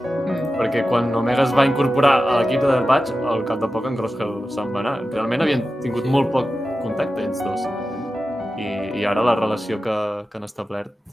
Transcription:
0.04 E3 C#5
0.17 C#4
0.29 B3 D#5
0.42 C#4
0.54 B3 E5
0.67 C#4
0.78 F#3 C#5
0.92 C#4
1.04 A#3
1.16 C#4
1.28 A#3 F#5
1.41 C#4
1.52 G#3 B4
1.65 F#4
1.78 B3
1.92 F#4
2.03 B3 C#5
2.17 F#4
2.29 F#3 D#5
2.43 E4
2.55 C#4 C#5
2.68 E4 B4
2.81 C#4 A#4
2.94 E4
3.06 B2 B4
3.20 D#4
3.33 B3
3.46 D#4
3.59 B3
3.72 D#4
3.85 B2
3.99 B3
4.11 F#3
4.25 D#4
4.38 B3
4.51 D#4
4.63 B2 B4
4.77 B3
4.89 F#3
5.02 B3
5.13 D4 C#5
5.26 F#3
5.38 D3 D5
5.51 B3
5.65 F#4
5.79 B3
5.90 F#4 B4
6.03 B3
6.14 E3 C#5
6.28 C#4
6.40 B3 D5
6.53 C#4
6.65 G4 E5
6.78 B3
6.89 F#3 C#5
7.04 C#4
7.15 A#3
7.27 C#4
7.40 F#4 F#5
7.53 A#3
7.64 G3 D5
7.79 B3
7.90 D4
8.04 B3
8.14 D4 E5
8.28 B3
8.40 G3 F#5
8.54 D4
8.65 B3 E5
8.79 D4 D5
8.91 B3 B4
9.04 D4
9.16 F#3 C#4 F#4 A#4

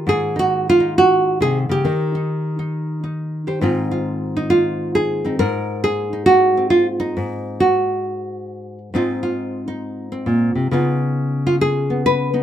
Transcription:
Already playing: D#3 D#4
0.07 G#2 G#4
0.36 D#4 F#4
0.69 F4
0.80 D#4
0.98 F#4
1.40 C3 G#4
1.69 C#3 G4
1.85 D#3 D#4
2.15 D#4
2.59 D#4
3.04 D#4
3.47 G4 C5
3.61 G#2 C4 D#4 F4
3.91 F4
4.37 D#4
4.50 F4
4.95 G#4
5.25 C4 D#4
5.39 G#2 A#4
5.84 G#4
6.13 D#4
6.26 F#4
6.57 C4
6.70 F4
7.00 D#4
7.17 G#2
7.60 F#4
8.94 G#2 C4 D#4 F4
9.23 F4
9.68 D#4
10.12 C4
10.26 A#2
10.55 C3
10.71 C#3 B3 D#4 F4
11.47 F4
11.61 G#4
11.90 B3
12.06 B4
12.34 B3 D#4

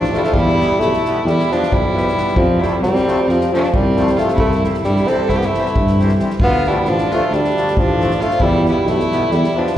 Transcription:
Already playing: F3 D4
0.04 snare
0.12 D3 F3 A3 D4 F4, snare
0.18 G3 E4
0.23 A3 F4, snare
0.33 E2 G3 E4, kick
0.59 B2 E3 G3 B3, snare
0.79 B1 A3 E4, snare
0.93 snare
1.05 B2 E3 G3 B3, snare
1.24 E2 G3, snare
1.29 E4
1.39 snare
1.49 B2 E3 F3 G3 B3 D4, snare
1.63 snare
1.72 B1 G3 E4, kick
1.93 B2 E3 G3 B3, snare
2.08 snare
2.15 B2 E3 G3 B3, snare
2.28 snare
2.35 F2 F3 C4, kick
2.59 C3 F3 G3 A3 C4 E4, snare
2.81 C2 G3 C4, snare
2.95 snare
3.05 C3 F3 A3 C4, snare
3.27 F2 F3 C4, snare
3.40 snare
3.52 C3 F3 A3 C4 D4, snare
3.63 snare
3.74 C2 G3 C4, kick
3.96 C3 F3 A3 C4, snare
4.07 snare
4.16 C3 F3 A3 C4 F4, snare
4.28 snare
4.36 C2 A3 E4, kick
4.52 snare
4.63 C3 E3 G3 C4, snare
4.74 snare
4.82 G2 G3 E4, snare
4.96 snare
5.07 C3 E3 G3 C4 A4, snare
5.11 C4
5.29 C2 A3 E4, kick, snare
5.36 B3 G4
5.41 snare
5.45 A3 E4
5.54 C3 E3 G3 C4, snare
5.66 snare
5.75 G2, kick
5.87 snare
5.99 C3 E3 G3 C4, snare
6.08 snare
6.19 C3 E3 G3 C4, snare
6.30 snare
6.40 D2 F4, kick
6.44 B3
6.64 D3 F3 A3 D4 E4, snare
6.69 G3
6.85 A1 F3 D4, snare
6.97 snare
7.10 D3 F3 A3 D4 F4, snare
7.30 D2 G3 D4, snare
7.44 snare
7.55 D3 F3 A3 D4, snare
7.68 snare
7.76 A1 F3 D4, kick
7.99 D3 F3 A3 D4, snare
8.10 snare
8.21 D3 F3 A3 D4 F4, snare
8.30 snare
8.40 E2 G3 E4, kick
8.65 B2 E3 G3 B3 E4, snare
8.69 G3
8.85 B1 A3, snare
8.90 E4
8.99 snare
9.10 B2 E3 G3 B3, snare
9.30 E2 G3 E4, snare
9.44 snare
9.54 B2 E3 F3 G3 B3
9.58 D4
9.66 snare

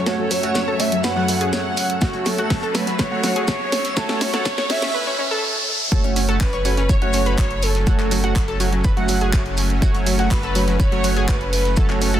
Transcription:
Already playing: F#2 F#3 A3 C#4 C#5 E5, riser
0.06 A3 F#4 A4 C#5, snare, closed hi-hat, shaker
0.19 F#3
0.31 F#3 C#5, open hi-hat, shaker
0.43 A3 F#4 F#5, closed hi-hat
0.54 F#3, snare, closed hi-hat, shaker
0.68 A4
0.79 F#3 A3 F#4 C#5 E5, open hi-hat, shaker
0.92 F#3, closed hi-hat
1.04 B4 F#5, snare, closed hi-hat, shaker
1.16 F#3 A3 F#4 F#5
1.28 F#3, open hi-hat, shaker
1.41 G#4, closed hi-hat
1.52 A3 F#4 C#5 F#5, snare, closed hi-hat, shaker
1.77 open hi-hat, shaker
1.90 closed hi-hat
2.01 A3 F#4 C#5, kick, snare, closed hi-hat, shaker
2.13 F#3, closed hi-hat
2.25 F#3 A4, snare, open hi-hat, shaker
2.38 A3 F#4 F#5, closed hi-hat
2.50 F#3, kick, snare, closed hi-hat, open hi-hat
2.63 A4, closed hi-hat
2.74 F#3 A3 F#4 B4 C#5, snare, open hi-hat, shaker
2.87 F#3, snare, closed hi-hat
2.99 B4 C#5, kick, snare, closed hi-hat, shaker
3.12 F#3 A3 F#4 F#5
3.23 F#3, snare, open hi-hat, shaker
3.36 G#4, closed hi-hat
3.48 A3 F#4 C#5, kick, snare, closed hi-hat, shaker
3.72 snare, open hi-hat, shaker
3.84 snare, closed hi-hat
3.97 A3 F#4 A4 C#5, kick, snare, closed hi-hat, shaker
4.09 C#4, snare
4.21 C#4 C#5, snare, open hi-hat, shaker
4.34 A3 F#4 A4 F#5, snare, closed hi-hat
4.45 C#4, kick, snare, closed hi-hat, shaker
4.58 C#5, snare
4.70 A3 C#4 F#4 C#5 E5, snare, open hi-hat
4.75 snare, open hi-hat
4.82 C#4, snare, closed hi-hat, open hi-hat
4.88 snare, open hi-hat
4.94 B4
5.07 C#4
5.19 C#4
5.31 A4
5.92 F#1 F#3 A3 C#4 F#4 A4 C#5, kick, closed hi-hat, shaker
6.04 C#4, closed hi-hat
6.16 C#4, open hi-hat, shaker
6.29 A3 F#4 A4 F#5, closed hi-hat
6.40 C#4 B4, kick, snare, clap, closed hi-hat, open hi-hat
6.53 C#5, closed hi-hat
6.65 A3 C#4 F#4 C#5, open hi-hat, shaker
6.77 C#4, snare, closed hi-hat
6.89 C#5, kick, closed hi-hat, shaker
7.02 A3 C#4 F#4 F#5, closed hi-hat
7.13 C#4, open hi-hat, shaker
7.26 B4, closed hi-hat
7.38 A3 F#4 C#5, kick, snare, clap, closed hi-hat, shaker
7.51 closed hi-hat
7.62 A4, open hi-hat, shaker
7.75 snare, closed hi-hat
7.87 A3 F#4 C#5, kick, closed hi-hat, shaker
7.99 F#3, clap, closed hi-hat
8.11 F#3, open hi-hat, shaker
8.24 A3 F#4 F#5, closed hi-hat
8.36 F#3, kick, snare, clap, closed hi-hat, shaker
8.48 A4, closed hi-hat
8.60 F#3 A3 F#4 C#5, open hi-hat, shaker
8.73 F#3, closed hi-hat
8.84 B4, kick, closed hi-hat, shaker
8.97 F#3 A3 F#4 F#5, closed hi-hat
9.08 F#3, open hi-hat, shaker
9.21 G#4, closed hi-hat
9.33 A3 F#4 C#5, kick, snare, clap, closed hi-hat, shaker
9.46 closed hi-hat
9.57 open hi-hat, shaker
9.70 closed hi-hat
9.82 A3 F#4 C#5, kick, closed hi-hat, shaker
9.94 F#3, closed hi-hat
10.06 F#3, open hi-hat, shaker
10.19 A3 F#4 F#5, closed hi-hat
10.30 F#3 B4, kick, snare, clap, closed hi-hat, open hi-hat
10.43 A4, closed hi-hat
10.55 F#3 A3 F#4 C#5, open hi-hat, shaker
10.68 F#3, snare, closed hi-hat
10.79 B4 C#5, kick, closed hi-hat, shaker
10.92 F#3 A3 F#4 F#5, closed hi-hat
11.04 F#3, open hi-hat, shaker
11.17 G#4, closed hi-hat
11.28 A3 F#4 B4 C#5, kick, snare, clap, closed hi-hat, shaker
11.41 closed hi-hat
11.52 B4, open hi-hat, shaker
11.65 snare, closed hi-hat
11.76 A3 F#4 A4 C#5, kick, closed hi-hat, shaker
11.90 C#4, clap, closed hi-hat
12.01 C#4, open hi-hat, shaker
12.14 A3 F#4 A4 F#5, closed hi-hat

